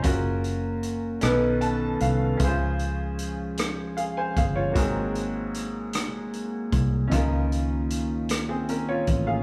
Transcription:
<<
  \new Staff \with { instrumentName = "Upright piano" } { \time 6/8 \key des \major \tempo 4. = 51 << { <c'' aes''>16 r4. r16 a''8 f''8 | r2 <aes' f''>16 <c'' aes''>16 <aes' f''>16 <f' des''>16~ | <f' des''>16 r2 r8. | r4. r16 <c' aes'>16 <des' bes'>16 <f' des''>8 <aes' f''>16 | } \\ { <des' f' ges' bes'>4. <des' ees' a' ces''>4. | <des' fes' f' aes' c''>2. | <bes c' ges' aes' bes'>2. | <des' ees' f' bes'>4. r4. | } >> }
  \new Staff \with { instrumentName = "Upright piano" } { \clef bass \time 6/8 \key des \major r4. ces4. | des4. r4. | aes,4. r4. | des4. r4. | }
  \new Staff \with { instrumentName = "Tonewheel organ" } { \time 6/8 \key des \major << { bes'4. a'4. | aes'2.~ | aes'2. | f'2. | } \\ { des'2.~ | des'2. | r2. | des'2. | } >> }
  \new Staff \with { instrumentName = "Tonewheel organ" } { \clef bass \time 6/8 \key des \major <ges bes>4. <ees ces'>4. | <f aes>2. | <ges bes>2. | <ees bes>2. | }
  \new Staff \with { instrumentName = "Fingered electric bass" } { \clef bass \time 6/8 \key des \major ges,,4. ces,4 c,8 | des,2~ des,8 g,,8 | aes,,2~ aes,,8 c,8 | des,2~ des,8 a,,8 | }
  \new DrumStaff \with { instrumentName = "Drums" } \drummode { \time 6/8 <hh bd>8 hh8 hh8 <hh ss>8 hh8 hh8 | <hh bd>8 hh8 hh8 <hh ss>8 hh8 <hh bd>8 | <hh bd>8 hh8 <hh ss>8 <hh ss>8 hh8 <hh bd>8 | <hh bd>8 hh8 hh8 <hh ss>8 hh8 <hh bd>8 | }
>>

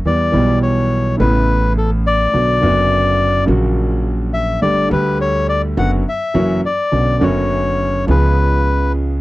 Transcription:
<<
  \new Staff \with { instrumentName = "Bandoneon" } { \time 4/4 \key b \minor \tempo 4 = 104 d''4 cis''4 b'4 a'8 d''8~ | d''2 r4. e''8 | d''8 b'8 cis''8 d''8 fis''8 e''4 d''8~ | d''8 cis''4. b'4. r8 | }
  \new Staff \with { instrumentName = "Grand piano" } { \clef bass \time 4/4 \key b \minor <e, e g b g'>8 <b,, b, e g b g'>4. <a,, a, cis a b e'>2 | <b,, b, d fis b fis'>8 <fis,, fis, d fis b fis'>4. <ais,, ais, cis fis ais fis'>2 | <g,, g, d g a g'>8 <d, d g a g'>4. <fis, d fis b fis'>8 r8 <fis, e fis ais cis' fis'>8 r8 | <b,, b, d b cis' fis'>8 <fis,, fis, d b cis' fis'>4. <cis, cis eis b cis' gis'>2 | }
  \new Staff \with { instrumentName = "Upright bass" } { \clef bass \time 4/4 \key b \minor e,8 b,,4. a,,2 | b,,8 fis,,4. ais,,2 | g,,8 d,4. fis,,8 r8 fis,,8 r8 | b,,8 fis,,4. cis,2 | }
>>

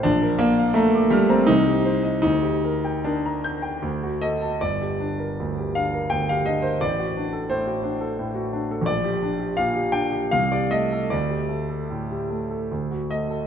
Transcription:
\new Staff \with { instrumentName = "Grand piano" } { \time 3/4 \key g \minor \tempo 4 = 80 << { d'8 bes8 a8 g16 c'16 ees'4 | ees'4 d'4. ees''8 | d''4. f''8 g''16 f''16 ees''16 c''16 | d''4 c''4. r8 |
d''4 f''8 g''8 f''16 d''16 ees''8 | d''2 r8 ees''8 | } \\ { bes,,16 bes'16 d''16 f''16 bes''16 d'''16 f'''16 bes''16 c,16 g'16 c''16 ees''16 | d,16 g'16 bes'16 g''16 bes'16 bes''16 g'''16 g''16 d,16 fis'16 a'16 a''16 | g,,16 g'16 d'16 bes'16 d,16 g'16 d'16 bes'16 d,16 g'16 d'16 bes'16 | a,,16 fis'16 d'16 a'16 a,16 fis'16 d'16 a'16 a,16 fis'16 d'16 a'16 |
bes,,16 g'16 d'16 g'16 bes,16 g'16 d'16 g'16 c,16 g'16 a16 a'16 | d,16 g'16 a16 a'16 a,16 g'16 a16 a'16 d,16 fis'16 a16 a'16 | } >> }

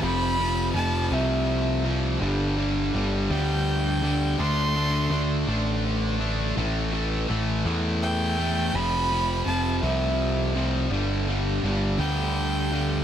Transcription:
<<
  \new Staff \with { instrumentName = "Violin" } { \time 6/8 \key f \lydian \tempo 4. = 55 b''4 a''8 e''4 r8 | r4. g''4. | c'''4 r2 | r2 g''4 |
b''4 a''8 e''4 r8 | r4. g''4. | }
  \new Staff \with { instrumentName = "Distorted electric guitar" } { \clef bass \time 6/8 \key f \lydian <f, c f>8 <f, c f>8 <f, c f>8 <f, c f>4 <f, c f>8 | <g, d g>8 <g, d g>8 <g, d g>8 <g, d g>4 <g, d g>8 | <d a d'>8 <d a d'>8 <d a d'>8 <d a d'>4 <d a d'>8 | <a, e a>8 <a, e a>8 <a, e a>8 <a, e a>4 <a, e a>8 |
<f, c f>8 <f, c f>8 <f, c f>8 <f, c f>4 <f, c f>8 | <g, d g>8 <g, d g>8 <g, d g>8 <g, d g>4 <g, d g>8 | }
  \new Staff \with { instrumentName = "Picked electric bass" } { \clef bass \time 6/8 \key f \lydian f,,4 f,,8 c,4. | g,,4 g,,8 d,4. | d,4 d,8 a,,4. | a,,4 a,,8 e,4. |
f,,4 f,,8 c,4. | g,,4 g,,8 d,4. | }
>>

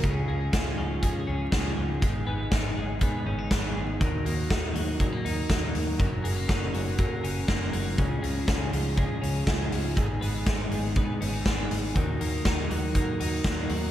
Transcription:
<<
  \new Staff \with { instrumentName = "Clean electric guitar" } { \time 4/4 \key cis \mixolydian \tempo 4 = 121 <cis gis cis' eis' gis'>8 <cis' eis' gis'>8 <cis gis cis' eis' gis'>8 <cis' eis' gis'>8 <gis cis' eis' gis'>8 <cis' eis' gis'>8 <cis gis cis' eis' gis'>8 <cis' eis' gis'>8 | <gis, dis gis b dis' gis'>8 <gis b dis' gis'>8 <gis, dis gis b dis' gis'>8 <gis b dis' gis'>8 <gis b dis' gis'>8 <gis b dis' gis'>8 <gis, dis gis b dis' gis'>8 <gis b dis' gis'>8 | <dis fis dis' fis' ais'>8 <dis' fis' ais'>8 <dis fis dis' fis' ais'>8 <dis' fis' ais'>8 <fis dis' fis' ais'>8 <dis' fis' ais'>8 <dis fis dis' fis' ais'>8 <dis' fis' ais'>8 | <fis cis' fis' ais'>8 <cis' fis' ais'>8 <fis cis' fis' ais'>8 <cis' fis' ais'>8 <fis cis' fis' ais'>8 <cis' fis' ais'>8 <fis cis' fis' ais'>8 <cis' fis' ais'>8 |
<cis gis cis' eis' gis'>8 <cis' eis' gis'>8 <cis gis cis' eis' gis'>8 <cis' eis' gis'>8 <gis cis' eis' gis'>8 <cis' eis' gis'>8 <cis gis cis' eis' gis'>8 <cis' eis' gis'>8 | <gis, dis gis b dis' gis'>8 <gis b dis' gis'>8 <gis, dis gis b dis' gis'>8 <gis b dis' gis'>8 <gis b dis' gis'>8 <gis b dis' gis'>8 <gis, dis gis b dis' gis'>8 <gis b dis' gis'>8 | <dis fis dis' fis' ais'>8 <dis' fis' ais'>8 <dis fis dis' fis' ais'>8 <dis' fis' ais'>8 <fis dis' fis' ais'>8 <dis' fis' ais'>8 <dis fis dis' fis' ais'>8 <dis' fis' ais'>8 | }
  \new Staff \with { instrumentName = "Clean electric guitar" } { \time 4/4 \key cis \mixolydian cis8 gis8 cis'8 eis8 gis8 cis'8 gis8 eis8 | gis,8 b8 dis'8 gis8 b8 cis'16 dis'16 b8 gis8 | dis8 ais8 dis'8 fis8 gis16 ais16 dis'8 ais8 fis8 | fis,8 gis16 ais16 cis'8 fis8 ais8 cis'8 ais8 fis8 |
cis8 gis8 cis'8 eis8 gis8 cis'8 gis8 eis8 | gis,8 b8 dis'8 gis8 b8 cis'16 dis'16 b8 gis8 | dis8 ais8 dis'8 fis8 ais8 dis'8 ais8 fis8 | }
  \new Staff \with { instrumentName = "Fingered electric bass" } { \clef bass \time 4/4 \key cis \mixolydian cis,8 cis,8 cis,8 cis,8. r16 cis,8 cis,8 cis,8 | gis,,8 gis,,8 gis,,8 gis,,8. r16 gis,,8 gis,,8 gis,,8 | dis,8 dis,8 dis,8 dis,8. r16 dis,8 dis,8 dis,8 | fis,,8 fis,,8 fis,,8 fis,,8. r16 fis,,8 fis,,8 fis,,8 |
cis,8 cis,8 cis,8 cis,8. r16 cis,8 cis,8 cis,8 | gis,,8 gis,,8 gis,,8 gis,,8. r16 gis,,8 gis,,8 gis,,8 | dis,8 dis,8 dis,8 dis,8. r16 dis,8 dis,8 dis,8 | }
  \new DrumStaff \with { instrumentName = "Drums" } \drummode { \time 4/4 <hh bd>4 <hh bd sn>4 <hh bd>4 <hh bd sn>4 | <hh bd>4 <hh bd sn>4 <hh bd>4 <hh bd sn>4 | <hh bd>8 hho8 <hh bd sn>8 hho8 <hh bd>8 hho8 <hh bd sn>8 hho8 | <hh bd>8 hho8 <hh bd sn>8 hho8 <hh bd>8 hho8 <hh bd sn>8 hho8 |
<hh bd>8 hho8 <hh bd sn>8 hho8 <hh bd>8 hho8 <bd sn>8 hho8 | <hh bd>8 hho8 <hh bd sn>8 hho8 <hh bd>8 hho8 <hh bd sn>8 hho8 | <hh bd>8 hho8 <hh bd sn>8 hho8 <hh bd>8 hho8 <hh bd sn>8 hho8 | }
>>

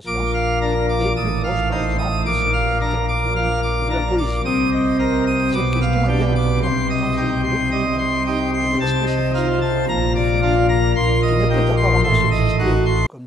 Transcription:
<<
  \new Staff \with { instrumentName = "Pipe organ" } { \time 4/4 \key bes \major \tempo 4 = 110 d'''8 f''8 bes'8 d'''8 ees'''8 f''8 c''8 ees'''8 | d'''8 f''8 bes'8 d'''8 f''8 d'''8 bes'8 d'''8 | ees'''8 ees''8 bes'8 ees'''8 d'''8 f''8 g'8 d'''8 | c'''8 ees''8 g'8 c'''8 ees''8 c'''8 g'8 c'''8 |
a''8 ees''8 f'8 a''8 bes''8 d''8 f'8 bes''8 | c'''8 ees''8 g'8 c'''8 c'''8 ees''8 fis'8 c'''8 | }
  \new Staff \with { instrumentName = "Pipe organ" } { \clef bass \time 4/4 \key bes \major << { bes,4 d'16 r8. a,4 ees'16 r8. | bes,4 d'16 r8. f16 r8. d'16 r8. | c4 c'16 r8. b,4 d'16 r8. | c4 ees'16 r8. g16 r8. ees'16 r8. |
c4 ees'16 r8. bes,4 d'16 r8. | bes,4 ees'16 r8. a,4 ees'16 r8. | } \\ { bes,,2 a,,2 | bes,,1 | c,2 b,,2 | c,1 |
c,2 bes,,2 | bes,,2 a,,2 | } >> }
>>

